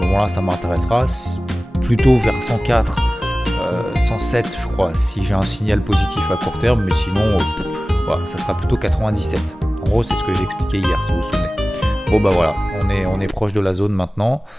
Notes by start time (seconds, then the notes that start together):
0.02 F2 C3 F3 G#3 F4, kick
0.15 G#3
0.27 F2 G#3 C4 F4
0.39 F4
0.52 F5, snare
0.64 F2 G#5
0.76 F2 G#3 C4 F4 C6, kick
0.89 F6
1.01 F2 C6, kick
1.13 G#5
1.25 F2 G#3 C4 F4 F5
1.38 F2 F4
1.50 F2 C4, snare
1.75 F3 G#3 C4 F4, kick
1.87 G#3 C4 F4
1.99 A#1 D3 F3 A#3 F4 G4, kick
2.11 A#3
2.24 A#1 A#3 D4 F4 G#4
2.36 F4
2.48 F5, snare
2.61 A#1 A#5
2.73 A#1 A#3 D4 F4 D6, kick
2.85 F6
2.97 A#1 A#4 D6, kick
3.10 A#5
3.22 A#1 A#3 D4 G4 C5 F5
3.34 A#1 F4
3.46 A#1 D4 A#4, snare
3.71 A#2 F3 A#3 D4 F4
3.84 A#3 D4 F4
3.96 A#1 F3 F4, kick
4.08 A#3
4.20 A#1 A#3 D4 G#4
4.33 F4
4.45 F5, snare
4.57 A#1 A#5
4.70 A#1 A#3 D4 F4 D6
4.82 F6
4.94 A#1 D6, kick
5.07 A#5
5.19 A#1 A#3 D4 F4 F5
5.31 A#1 F4
5.43 A#1 D4, snare
5.68 A#2 F3 A#3 D4 G4, kick
5.80 A#3 D4 F4
5.93 D#2 D#3 G3 G4 G5, kick
6.05 A#3
6.17 D#2 A#3 D#4 G4 G#4
6.30 G4
6.42 G5, snare
6.54 D#2 A#5
6.66 D#2 A#3 D#4 A#4 D#6, kick
6.79 G6
6.91 D#2 A#4 D#6, kick
7.03 A#5
7.16 D#2 A#3 D#4 F4 G4 G5
7.28 D#2 G4
7.40 D#2 D#4 A#4, snare
7.65 D#3 G3 A#3 D#4 G4
7.77 A#3 D#4 G4
7.89 F2 C3 F3 G#3 F4 G#4, kick
8.02 C4
8.14 F2 C4 F4 G#4
8.26 G#4
8.38 G#5, snare
8.51 F2 C6
8.63 F2 C4 F4 G#4 F5 F6, kick
8.75 G#6
8.88 D#2 G3 A#3 D#4 D#5 G5, kick
9.00 C5
9.12 D#2 A#3 D#4 G4 A#4 G#5
9.24 D#2 G4
9.37 D#2 D#4 A#5, snare
9.61 D#3 A#3 D#4 G4 C6, kick
9.74 A#3 D#4 G4
9.86 G#1 C3 D#3 G#3 D#4, kick, closed hi-hat, crash
9.98 C4
10.10 G#1 C4 D#4 G#4, closed hi-hat
10.23 G#4
10.35 G#1 G#5, snare, closed hi-hat
10.47 C6
10.60 G#1 C4 D#4 G#4 D#6, kick, closed hi-hat
10.72 G#6
10.84 C5 D#6, kick, closed hi-hat
10.97 G#1 C6
11.09 G#1 C4 D#4 G#4 G#5, kick, closed hi-hat
11.21 G#4
11.33 G#1 D#4 D#5, snare, closed hi-hat
11.58 G#1 G#3 C4 D#4 G4 D5, closed hi-hat
11.82 G#1 G#3 C5, kick, closed hi-hat
11.95 C4
12.07 G#1 C4 D#4 G#4 A#4, kick, closed hi-hat
12.20 G#4
12.32 G#1 G#4 G#5, snare, closed hi-hat
12.44 C6
12.56 G#1 C4 D#4 G#4 D#6, closed hi-hat
12.69 G#6
12.81 D#6, kick, closed hi-hat
12.93 G#1 C6
13.06 G#1 C4 D#4 G#4 G#5, closed hi-hat
13.18 G#4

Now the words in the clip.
moment-là, ça m'intéressera. Plutôt vers 104, 107, euh, je crois, si j'ai un signal positif à court terme, mais sinon, euh, ça sera plutôt 97. En gros, c'est ce que j'ai expliqué hier, si vous vous souvenez. Bon, bah voilà, on est, on est proche de la zone maintenant.